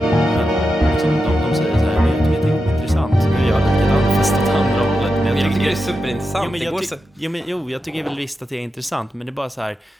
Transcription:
Already playing: A#2 F#3 A#3 D#4 A#4 D#5 F#5
0.11 D#2 D#3 F#3 G#5, taiko low-mid
0.35 D#2 A#3, taiko low-mid
0.58 D#2 D#3
0.80 D#2 D#3 F#3 F#5, taiko
1.03 D#2 D#3 A#3
1.27 D#2 F#3, taiko low-mid
1.50 D#2 D#3 A#3
1.73 D#2 D#3, taiko low-mid
1.96 D#2 D#3, taiko
2.19 D#2 A#3, taiko low-mid
2.42 D#2 D#3 F#3, taiko low-mid
2.65 D#2 A#3, taiko low-mid
2.89 D#2 D#3
3.12 G1 G2 D3 G3 A#3 D4 G4 A#4 D5 G5, taiko low, sub drop

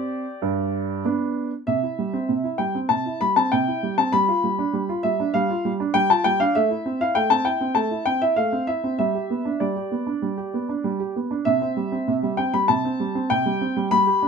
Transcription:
Already playing: C4 G4 D5
0.42 G2
1.05 B3 D4
1.67 C3 E5
1.83 E4
1.99 G3
2.13 C4
2.29 C3
2.44 E4
2.58 G3 G5
2.75 C4
2.89 C3 A5
3.06 E4
3.21 G3 B5
3.36 C4 A5
3.52 C3 G5
3.68 E4
3.83 G3
3.98 C4 A5
4.12 G3 B5
4.28 F4
4.44 G3
4.58 D4
4.73 G3
4.89 F4
5.03 G3 E5
5.20 D4
5.34 G3 F5
5.50 F4
5.65 G3
5.80 D4
5.94 G3 G5
6.10 F4 A5
6.24 G3 G5
6.40 D4 F5
6.55 A3 E5
6.70 E4
6.86 C4
7.01 E4 F5
7.15 A3 G5
7.30 C4 A5
7.45 E4 G5
7.61 C4
7.75 A3 A5
7.91 E4
8.06 C4 G5
8.22 E4 E5
8.36 A3 F5
8.53 C4
8.67 E4 E5
8.84 C4
8.98 G3 E5
9.15 G4
9.30 B3
9.45 D4
9.60 G3 D5
9.76 G4
9.91 B3
10.07 D4
10.22 G3
10.37 G4
10.54 B3
10.69 D4
10.84 G3
11.00 G4
11.16 B3
11.31 D4
11.45 C3 E5
11.61 C4
11.77 G3
11.92 C4
12.08 C3
12.23 G3
12.37 C4 G5
12.54 G3 B5
12.68 C3 A5
12.85 C4
13.00 G3
13.15 C4
13.30 C3 G5
13.46 G3
13.61 C4
13.77 G3
13.91 G3 B5
14.07 G4
14.22 D4

